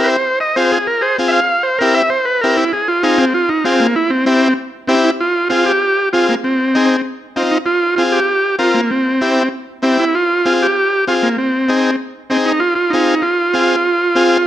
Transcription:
Already playing: C4 E4 G4
0.04 B4 C5
0.40 D#5
0.56 C4 F4 G#4 C5
0.72 G#4
0.87 A#4
1.01 G#4 C5
1.19 C4 F4 G#4
1.28 E5
1.32 F5
1.63 C5
1.79 C4 E4 G4 A#4
1.94 E5
2.10 C5
2.25 B4
2.41 C4 E4 G4 A#4
2.57 E4
2.73 G#4
2.88 F4
3.03 C4 D#4 F4 G#4
3.18 C4
3.34 F4
3.49 D#4
3.64 C4 F4 G#4
3.80 A#3
3.96 E4
4.10 C4
4.26 C4 E4 G4
4.88 C4 E4 G4
5.04 E4
5.20 F4
5.50 C4 F4 G#4
5.66 G4
6.13 C4 F4 G#4
6.29 A#3
6.44 C4
6.75 C4 D#4 G#4
7.36 C4 D#4 F4
7.51 D#4
7.66 F4
7.96 C4 F4 G#4
8.12 G4
8.59 C4 F4 A#4
8.74 A#3
8.91 C4
9.21 C4 E4 G4
9.82 C4 E4 G4
9.99 E4
10.15 F4
10.45 C4 F4 G#4
10.62 G4
11.07 C4 F4 G#4
11.23 A#3
11.38 C4
11.69 C4 D#4 G#4
12.30 C4 D#4 G#4
12.46 D#4
12.60 F4
12.75 F4
12.90 C4 D#4 F4 G#4
13.22 F4
13.54 C4 F4 G#4
14.15 C4 F4 G#4

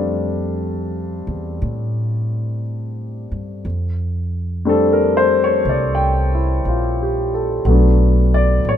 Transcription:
Already playing: F2 G3 A3 C4 D4 A4 D5 F5
1.27 E2
1.62 A2
3.32 G2
3.65 F2
4.65 G3 A3 C4 D4 A4
4.93 A#4
5.17 C5
5.44 C#5
5.65 C2
5.69 D5
5.95 G5
6.34 E4
6.65 A#1 F4
7.03 G4
7.34 A4
7.65 B1 F#3 A3 B3
7.70 D4
8.34 D5
8.65 A1
8.69 C#5

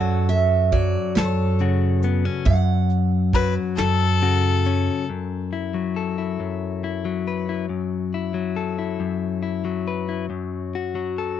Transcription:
Already playing: F#2 F#3 F#4 A4 F#5
0.29 E5, closed hi-hat
0.72 F#3 D5, kick, closed hi-hat
1.15 F#2 A4 C#5, snare, closed hi-hat
1.59 C#3 F#4, closed hi-hat
2.02 B3 B4, closed hi-hat
2.25 C#4
2.45 F#2 F#5, kick, closed hi-hat
2.90 closed hi-hat
3.33 F#3 B4, kick, closed hi-hat
3.76 F#2 A4, snare, closed hi-hat
4.21 C#3 F#4, closed hi-hat
4.65 C#4, closed hi-hat
5.10 F#2
5.53 E4
5.74 F#3
5.96 A4
6.18 E4
6.40 F#2
6.84 E4
7.05 F#3
7.27 B4
7.49 E4
7.69 F#2
8.14 E4
8.34 F#3
8.56 A4
8.79 E4
9.00 F#2
9.43 E4
9.65 F#3
9.88 B4
10.09 E4
10.30 F#2
10.75 F#4
10.95 F#3
11.18 A4

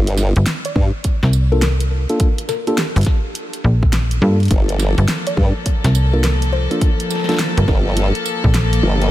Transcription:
Already playing: G1
0.07 closed hi-hat
0.17 snare, tambourine
0.36 G1, closed hi-hat
0.46 snare, closed hi-hat
0.65 D5, closed hi-hat
0.76 G2, kick
1.04 kick, closed hi-hat
1.23 C2, snare
1.33 tambourine
1.52 A#3 D4 F4 A4 A#4
1.62 A#4, snare, closed hi-hat
1.80 closed hi-hat
2.09 A#3 D4 F4 A4, closed hi-hat
2.20 kick, closed hi-hat
2.38 closed hi-hat
2.49 A#4, snare, tambourine
2.67 A#3 D4 F4 G4 A4, closed hi-hat
2.78 G4, snare, closed hi-hat
2.96 G1, closed hi-hat
2.98 closed hi-hat
3.01 closed hi-hat
3.03 closed hi-hat
3.05 kick, snare, closed hi-hat
3.35 closed hi-hat
3.53 closed hi-hat
3.64 A#1
3.83 kick
3.93 snare, closed hi-hat
4.11 closed hi-hat
4.22 G2 A#3 D4 F4 A4
4.40 closed hi-hat
4.43 closed hi-hat
4.45 closed hi-hat
4.48 F3 A#3 A4, closed hi-hat
4.51 G1, kick, closed hi-hat
4.69 closed hi-hat
4.79 snare, tambourine
4.98 G1, closed hi-hat
5.08 snare, closed hi-hat
5.27 D5, closed hi-hat
5.37 G2, kick
5.66 kick, closed hi-hat
5.84 C2, snare, closed hi-hat
5.95 tambourine
6.13 A#3 D4 F4 A4 A#4
6.24 A#4, snare, closed hi-hat
6.42 closed hi-hat
6.53 C5
6.71 A#3 D4 F4 A4, closed hi-hat
6.81 kick, closed hi-hat
7.00 closed hi-hat
7.11 snare, tambourine
7.15 snare
7.20 snare
7.24 snare
7.29 A#3 D4 F4 A4, snare, closed hi-hat
7.32 snare
7.34 snare
7.37 snare
7.39 snare, closed hi-hat
7.57 G1 A#4, closed hi-hat
7.68 G1 A#4, kick, snare
7.97 closed hi-hat
8.15 closed hi-hat
8.26 tambourine
8.44 A#1, kick
8.54 snare, closed hi-hat
8.73 closed hi-hat
8.83 G1
9.02 closed hi-hat

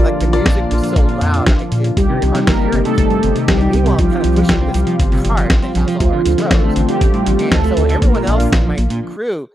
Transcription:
Already playing: A#2 D3 F3 D4 F4 A#4 D5
0.20 A#1, closed hi-hat
0.33 D4 F4 A#4 D5, closed hi-hat
0.46 A#1, kick, snare, closed hi-hat
0.71 A#1, closed hi-hat
0.84 closed hi-hat
0.96 A#1, kick, closed hi-hat
1.09 closed hi-hat
1.21 F2, closed hi-hat
1.34 closed hi-hat
1.46 A#1, kick, snare, closed hi-hat
1.59 closed hi-hat
1.72 A#2, closed hi-hat
1.84 closed hi-hat
1.97 C2 C3 D#3 G3 D#4 G4, kick, closed hi-hat
2.10 C3
2.22 C2 C3, closed hi-hat
2.35 C3, snare, closed hi-hat
2.47 G1 A#3 A#4, kick, snare, closed hi-hat
2.60 G3
2.72 G1 C3, closed hi-hat
2.85 C3 A3 A4, closed hi-hat
2.98 G1, kick, closed hi-hat
3.10 G2, closed hi-hat
3.23 G1 C3, closed hi-hat
3.36 C3, closed hi-hat
3.48 C2 G3 G4, kick, snare, closed hi-hat
3.61 G3, closed hi-hat
3.73 C2 C3, closed hi-hat
3.86 C3, closed hi-hat
3.98 C2 F3 G3 F4, kick, closed hi-hat
4.11 F3
4.24 C2 F3, closed hi-hat
4.36 F3, closed hi-hat
4.49 C2, kick, snare, closed hi-hat
4.62 C4
4.74 C2 F3, closed hi-hat
4.87 F3, closed hi-hat
4.99 G1, kick, closed hi-hat
5.12 C3, closed hi-hat
5.25 G1 F3, closed hi-hat
5.37 F3, closed hi-hat
5.50 A#1, kick, snare, closed hi-hat
5.62 C4, closed hi-hat
5.75 A#1 F2, closed hi-hat
5.88 F3, closed hi-hat
6.00 D2 D3 F3 A3 C4 F4, kick, closed hi-hat
6.13 D3
6.26 D2 D3, closed hi-hat
6.38 D3, snare, closed hi-hat
6.51 A1 A3 A4, kick, snare, closed hi-hat
6.63 A3
6.76 A1 D3, closed hi-hat
6.89 D3 G3 G4, closed hi-hat
7.01 A1, kick, closed hi-hat
7.14 A2, closed hi-hat
7.26 A1 D3, closed hi-hat
7.39 D3, closed hi-hat
7.52 D2 A3 A4, kick, snare, closed hi-hat
7.64 A3, closed hi-hat
7.77 D2 D3 A3 A4, closed hi-hat
7.89 D3, closed hi-hat
8.02 A#1 A#2 A#3 D4 F4 A#4, kick, closed hi-hat
8.15 A#2, closed hi-hat
8.27 A#1 A#2, closed hi-hat
8.40 A#2, closed hi-hat
8.52 A#1, kick, snare, closed hi-hat
8.65 F3
8.78 A#1 A#2, closed hi-hat
8.90 A#2, closed hi-hat

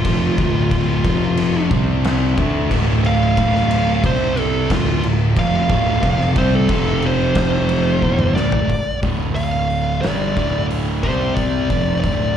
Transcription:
Already playing: D3 A3 F4 E5
0.05 F1 F2 C3 F3, kick, crash
0.38 D1 D2 A2 D3, kick, crash
0.71 kick, crash
1.05 F1 F2 C3 F3 C4 G4, kick, crash
1.37 crash
1.71 C2 C3 G3 C4 D4, kick, crash
2.04 snare, crash
2.37 D2 D3 E3 A3 D4, kick, crash
2.71 D1 D2 A2 D3, kick, crash
3.05 F5, crash
3.37 D1 D2 A2 D3, kick, crash
3.55 snare
3.71 crash
4.02 C2 C3 G3 C4 D4, kick, crash
4.06 C5
4.37 A4, crash
4.70 D1 D2 A2 D3 A3 F4, kick, snare, crash
5.03 D1 D2 A2, crash
5.37 F1 F2 C3 F3 F5, kick, crash
5.69 D1 D2 A2 D3, kick, crash
6.03 F1 F2 C3 F3, kick, crash
6.20 snare
6.36 C2 C3 G3 C4 C5, kick, crash
6.55 A4
6.69 F1 F2 C3 F3 C4 G4, kick, crash
7.02 crash
7.06 C5
7.35 kick, snare, crash
7.69 crash
8.02 E1 E2 B2 D3 E3 A3 E4, kick
8.19 mid tom
8.35 D1 D2 A2 D3 D5, snare
8.52 floor tom
8.69 kick, open hi-hat
9.02 D1 D2 A2 D3, kick, open hi-hat
9.35 F5, open hi-hat
9.70 open hi-hat
10.01 G1 G2 D3 G3 D5, snare, open hi-hat
10.36 D1 D2 A2 D3, kick, snare, open hi-hat
10.70 open hi-hat
11.03 C2 C3 G3 C4 C5, kick, open hi-hat
11.35 D5, kick, open hi-hat
11.70 F1 F2 C3 F3, kick, open hi-hat
12.00 D2 A2 D5, kick, open hi-hat
12.04 D1 D3

